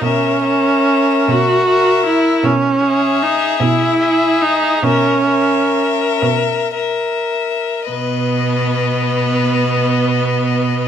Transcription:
0.02 1.13 B2 soft
0.02 1.32 C#4 medium
0.02 0.44 A#4 soft
0.02 0.44 E5 soft
0.44 1.66 A#4 soft
0.44 1.66 E5 soft
1.29 2.29 B2 soft
1.29 2.06 F#4 medium
1.67 2.42 A#4 soft
1.67 2.44 E5 soft
2.06 2.46 E4 medium
2.44 3.45 B2 soft
2.44 3.24 C#4 medium
2.83 3.98 G#4 soft
2.83 3.99 E5 soft
3.22 3.61 D#4 soft
3.60 4.66 B2 soft
3.60 4.43 E4 medium
4.01 4.82 G#4 soft
4.01 4.82 E5 soft
4.42 4.85 D#4 medium
4.83 6.03 B2 soft
4.83 6.23 C#4 medium
4.83 5.27 A#4 soft
4.83 5.26 E5 soft
5.28 6.75 A#4 soft
5.28 6.74 E5 soft
6.23 7.72 B2 soft
6.76 7.89 A#4 soft
6.76 7.89 E5 soft
7.90 10.87 B2 soft
7.90 10.87 B3 soft
7.90 10.87 B4 soft
7.90 10.87 D#5 soft

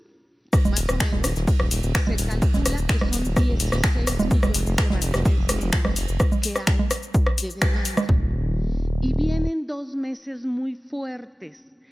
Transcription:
0.53 kick loud
0.53 cross-stick soft
0.53 ride medium
0.53 shaker soft
0.65 0.74 D#1 medium
0.65 low conga medium
0.65 shaker soft
0.77 0.86 D#1 loud
0.77 open hi-hat loud
0.77 ride medium
0.77 shaker medium
0.89 0.98 D#1 medium
0.89 cross-stick soft
0.89 shaker soft
1.00 finger snap loud
1.00 kick loud
1.00 snare loud
1.00 shaker soft
1.12 1.22 D#1 medium
1.12 snare soft
1.12 low conga medium
1.24 1.34 D#1 medium
1.24 cross-stick medium
1.24 open hi-hat medium
1.24 ride medium
1.24 shaker medium
1.36 1.45 D#1 medium
1.36 snare soft
1.36 shaker soft
1.47 kick loud
1.47 ride loud
1.47 shaker soft
1.60 1.69 D#1 medium
1.60 cross-stick soft
1.71 1.81 D#1 loud
1.71 open hi-hat loud
1.71 ride medium
1.71 shaker medium
1.83 1.93 D#1 medium
1.83 shaker soft
1.94 finger snap loud
1.94 kick loud
1.94 cross-stick medium
1.94 snare loud
1.94 ride medium
1.94 shaker soft
2.07 2.16 D#1 medium
2.07 low conga medium
2.18 2.28 D#1 loud
2.18 open hi-hat loud
2.18 ride medium
2.18 shaker medium
2.30 2.40 D#1 medium
2.30 shaker soft
2.41 kick loud
2.41 ride medium
2.41 shaker soft
2.54 2.63 D#1 medium
2.54 snare soft
2.54 low conga medium
2.54 shaker soft
2.66 2.75 D#1 loud
2.66 cross-stick medium
2.66 open hi-hat loud
2.66 ride medium
2.66 shaker medium
2.78 2.87 D#1 medium
2.78 shaker soft
2.88 finger snap loud
2.88 kick loud
2.88 snare loud
2.88 ride medium
2.88 shaker soft
3.01 3.11 D#1 medium
3.01 cross-stick soft
3.01 low conga medium
3.13 3.23 D#1 loud
3.13 open hi-hat medium
3.13 ride medium
3.13 shaker medium
3.25 3.34 D#1 medium
3.25 shaker soft
3.36 kick loud
3.36 cross-stick medium
3.36 ride medium
3.36 shaker soft
3.49 3.58 D#1 medium
3.59 3.70 D#1 loud
3.59 open hi-hat loud
3.59 ride medium
3.59 shaker medium
3.72 3.81 D#1 medium
3.72 cross-stick soft
3.72 snare soft
3.72 shaker soft
3.83 finger snap loud
3.83 kick loud
3.83 snare loud
3.83 ride loud
3.83 shaker soft
3.96 4.05 D#1 medium
4.07 4.17 D#1 loud
4.07 cross-stick medium
4.07 open hi-hat loud
4.07 ride medium
4.07 shaker medium
4.19 4.29 D#1 medium
4.19 low conga medium
4.19 shaker soft
4.31 kick loud
4.31 ride medium
4.31 shaker soft
4.43 4.52 F1 medium
4.43 cross-stick medium
4.43 low conga medium
4.43 shaker soft
4.54 4.64 F1 loud
4.54 open hi-hat loud
4.54 ride medium
4.54 shaker medium
4.67 4.76 F1 medium
4.67 shaker soft
4.78 finger snap loud
4.78 kick loud
4.78 cross-stick medium
4.78 snare loud
4.78 ride medium
4.78 shaker soft
4.90 5.00 F1 medium
4.90 snare medium
4.90 low conga medium
5.02 5.12 F1 loud
5.02 open hi-hat loud
5.02 ride medium
5.02 shaker medium
5.14 5.23 F1 medium
5.14 cross-stick medium
5.14 snare soft
5.14 shaker soft
5.25 kick loud
5.25 ride medium
5.25 shaker soft
5.37 5.47 F1 medium
5.49 5.59 F1 medium
5.49 cross-stick medium
5.49 open hi-hat loud
5.49 ride medium
5.49 shaker medium
5.61 5.70 F1 medium
5.61 shaker soft
5.73 finger snap loud
5.73 kick loud
5.73 snare loud
5.73 ride medium
5.73 shaker soft
5.85 5.94 F1 medium
5.85 cross-stick medium
5.85 low conga medium
5.96 6.06 F1 loud
5.96 open hi-hat loud
5.96 ride medium
5.96 shaker medium
6.08 6.18 F1 medium
6.08 shaker soft
6.20 kick loud
6.20 cross-stick medium
6.20 shaker soft
6.32 low conga medium
6.32 shaker soft
6.44 open hi-hat loud
6.44 shaker medium
6.56 cross-stick medium
6.56 shaker soft
6.67 finger snap loud
6.67 kick loud
6.67 shaker soft
6.79 low conga medium
6.91 cross-stick medium
6.91 open hi-hat loud
6.91 shaker medium
7.03 shaker soft
7.14 kick loud
7.14 shaker soft
7.26 cross-stick medium
7.38 open hi-hat loud
7.38 shaker medium
7.50 shaker soft
7.62 finger snap loud
7.62 kick loud
7.62 cross-stick medium
7.62 shaker soft
7.85 open hi-hat loud
7.85 shaker medium
7.97 cross-stick medium
7.97 low conga medium
7.97 shaker soft
8.09 9.47 D#1 loud
8.09 kick loud
8.09 floor tom loud

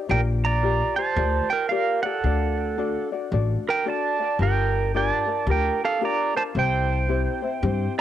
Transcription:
0.09 0.79 A#1 loud
0.09 0.62 F4 medium
0.09 0.62 G4 medium
0.09 0.61 A#4 medium
0.09 0.20 A#4 medium
0.09 0.64 D5 medium
0.09 0.20 G5 loud
0.45 0.95 D5 medium
0.45 0.96 A#5 loud
0.62 0.97 F4 medium
0.62 0.96 G4 medium
0.62 0.96 A#4 medium
0.62 0.95 D5 medium
0.96 1.16 F4 soft
0.96 1.16 G4 soft
0.96 1.48 C5 medium
0.96 1.17 D5 soft
0.96 1.52 A5 loud
1.16 1.38 D2 loud
1.16 1.70 F4 medium
1.16 1.70 G4 medium
1.16 1.69 A#4 medium
1.16 1.72 D5 medium
1.50 1.71 A#4 medium
1.50 1.69 G5 medium
1.69 2.05 F4 medium
1.69 2.04 G4 medium
1.69 2.04 A#4 medium
1.69 2.03 A#4 medium
1.69 2.03 D5 medium
1.69 2.02 F5 medium
2.03 2.24 F4 soft
2.03 2.24 G4 medium
2.03 3.09 A4 medium
2.03 2.24 D5 medium
2.03 3.07 F#5 medium
2.24 2.94 D2 medium
2.24 2.78 D4 medium
2.24 2.77 F#4 medium
2.24 2.77 A4 medium
2.24 2.79 D5 medium
2.78 3.12 D4 medium
2.78 3.12 F#4 medium
2.78 3.12 A4 medium
2.78 3.11 D5 medium
3.12 3.31 D4 soft
3.12 3.32 F#4 soft
3.12 3.32 D5 medium
3.32 3.54 A1 medium
3.32 3.86 D4 medium
3.32 3.85 F#4 medium
3.32 3.84 A4 medium
3.32 3.87 D5 medium
3.69 3.86 A#4 medium
3.69 3.87 G5 medium
3.86 4.20 D4 medium
3.86 4.20 F#4 medium
3.86 4.20 A4 medium
3.86 4.19 D5 medium
3.86 4.37 D5 medium
3.90 4.43 A5 medium
4.20 4.40 D4 soft
4.20 4.40 F#4 soft
4.20 4.40 D5 soft
4.39 5.09 G1 medium
4.39 4.93 D4 medium
4.39 4.94 F4 medium
4.39 4.94 G4 medium
4.39 4.94 A#4 medium
4.39 4.91 A#4 medium
4.39 4.97 G5 medium
4.94 5.28 D4 medium
4.94 5.27 F4 medium
4.94 5.28 G4 medium
4.94 5.26 A#4 medium
4.94 5.45 D5 medium
4.94 5.51 A5 medium
5.27 5.47 D4 soft
5.27 5.47 F4 soft
5.27 5.48 A#4 soft
5.47 5.69 D2 loud
5.47 6.00 D4 medium
5.47 6.01 F4 medium
5.47 6.00 G4 medium
5.47 6.01 A#4 medium
5.47 5.80 A#4 medium
5.51 5.84 G5 medium
5.85 6.02 A4 medium
5.85 6.04 F5 medium
6.01 6.35 D4 medium
6.01 6.35 F4 medium
6.01 6.35 G4 medium
6.01 6.34 A#4 medium
6.01 6.35 D5 medium
6.05 6.37 A#5 medium
6.35 6.55 D4 soft
6.35 6.56 F4 soft
6.35 6.55 A#4 soft
6.35 6.42 C5 medium
6.35 6.42 A5 medium
6.55 7.25 C2 medium
6.55 7.08 C4 medium
6.55 7.08 E4 medium
6.55 7.07 G4 medium
6.55 7.09 C5 medium
6.55 7.94 C5 medium
6.55 7.94 G5 medium
7.08 7.43 C4 medium
7.08 7.42 E4 medium
7.08 7.42 G4 medium
7.08 7.41 C5 medium
7.42 7.62 C4 soft
7.42 7.62 E4 medium
7.42 7.63 C5 medium
7.62 7.85 G2 medium
7.62 8.00 C4 medium
7.62 8.00 E4 medium
7.62 8.00 G4 medium
7.62 8.00 C5 medium

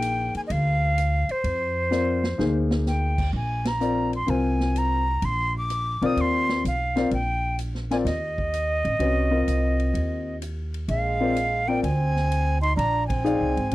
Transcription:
0.00 0.31 A#1 medium
0.00 0.88 A#3 medium
0.00 0.88 D#4 medium
0.00 0.88 G#4 medium
0.00 0.88 C5 medium
0.00 0.36 G5 medium
0.00 hi-hat pedal medium
0.00 ride medium
0.34 0.41 G#5 medium
0.34 muted upright bass stroke soft
0.34 ride soft
0.47 1.25 D2 medium
0.47 0.53 D#5 medium
0.47 ride medium
0.52 1.33 F5 medium
0.98 hi-hat pedal soft
0.98 ride medium
1.29 2.58 C5 medium
1.29 muted upright bass stroke soft
1.29 ride soft
1.44 2.35 F2 medium
1.44 ride medium
1.91 2.20 C4 medium
1.91 2.20 F4 soft
1.91 2.21 A#4 medium
1.91 2.21 D5 medium
1.91 snare soft
1.91 hi-hat pedal soft
2.24 snare medium
2.38 3.30 D2 medium
2.38 3.12 A#3 medium
2.38 3.12 D#4 medium
2.38 3.12 G#4 medium
2.38 3.12 C5 medium
2.38 snare medium
2.71 snare medium
2.86 3.31 G5 medium
2.86 snare soft
2.86 hi-hat pedal medium
3.18 kick medium
3.18 crash medium
3.33 4.24 A#1 medium
3.33 3.69 G#5 medium
3.65 4.14 A#5 medium
3.65 snare medium
3.65 ride medium
3.81 4.10 C4 medium
3.81 4.10 F4 medium
3.81 4.10 A#4 medium
3.81 4.10 D5 medium
3.81 hi-hat pedal medium
4.13 4.31 C6 medium
4.13 ride soft
4.27 5.19 C2 medium
4.27 5.00 C4 medium
4.27 5.01 F4 medium
4.27 5.01 A#4 medium
4.27 5.01 C5 medium
4.27 4.79 G#5 medium
4.27 ride medium
4.60 snare soft
4.76 5.27 A#5 medium
4.76 hi-hat pedal medium
4.76 ride medium
5.22 5.98 A#1 medium
5.22 5.56 C6 medium
5.22 ride medium
5.58 6.07 D6 loud
5.70 hi-hat pedal medium
5.70 ride medium
6.02 6.16 B1 medium
6.02 6.62 C4 medium
6.02 6.62 F4 medium
6.02 6.62 A#4 medium
6.02 6.62 D5 medium
6.02 ride soft
6.06 6.22 D#6 medium
6.16 6.61 D#2 medium
6.16 ride medium
6.21 6.66 C6 medium
6.49 snare medium
6.65 7.09 B1 medium
6.65 7.10 F5 medium
6.65 hi-hat pedal medium
6.65 ride medium
6.96 7.10 C4 medium
6.96 7.10 F4 medium
6.96 7.11 A#4 medium
6.96 7.11 D5 medium
6.96 snare soft
6.96 ride soft
7.11 8.02 A#1 medium
7.11 7.57 G5 medium
7.11 ride medium
7.59 hi-hat pedal medium
7.59 ride medium
7.75 snare soft
7.91 8.05 C4 medium
7.91 8.05 F4 medium
7.91 8.05 A#4 medium
7.91 8.05 D5 medium
7.91 7.97 G#5 medium
7.91 snare soft
7.91 ride soft
8.05 8.81 D#2 medium
8.05 10.38 D#5 medium
8.05 snare soft
8.05 ride medium
8.38 kick medium
8.54 hi-hat pedal soft
8.54 ride medium
8.85 8.98 A1 medium
8.85 ride soft
8.99 9.44 C2 medium
8.99 9.29 C#4 medium
8.99 9.29 F#4 soft
8.99 9.29 B4 soft
8.99 9.30 D#5 medium
8.99 ride soft
9.31 10.32 C4 medium
9.31 10.32 F4 medium
9.31 10.32 A#4 medium
9.31 10.33 D#5 medium
9.48 9.91 C2 medium
9.48 hi-hat pedal medium
9.48 ride medium
9.80 ride soft
9.94 10.85 D#2 medium
9.94 ride medium
10.42 hi-hat pedal medium
10.42 ride medium
10.74 ride soft
10.88 11.79 A#1 medium
10.88 11.69 G#3 medium
10.88 11.70 F5 medium
10.88 ride medium
11.20 11.34 C4 medium
11.20 11.35 F4 medium
11.20 11.35 A#4 medium
11.20 11.35 D5 medium
11.36 hi-hat pedal soft
11.36 ride medium
11.68 11.82 A#3 medium
11.68 11.82 C4 medium
11.68 11.82 F4 medium
11.68 11.82 A#4 medium
11.68 11.83 D5 medium
11.68 11.83 G5 medium
11.82 12.73 D2 medium
11.82 12.58 C4 medium
11.82 12.58 G#5 medium
11.82 ride medium
12.16 snare soft
12.32 hi-hat pedal soft
12.32 ride medium
12.61 12.75 D#4 medium
12.61 12.76 C6 loud
12.61 ride soft
12.76 13.36 A#1 medium
12.76 13.06 D4 medium
12.76 13.07 A#5 medium
12.76 ride medium
13.07 13.74 C4 medium
13.07 13.74 G#5 medium
13.07 kick medium
13.07 ride medium
13.24 13.53 D#4 medium
13.24 13.53 G#4 medium
13.24 13.54 D5 medium
13.24 13.54 F5 medium
13.24 hi-hat pedal medium
13.41 13.55 C2 medium
13.57 13.71 G#1 medium
13.57 ride soft

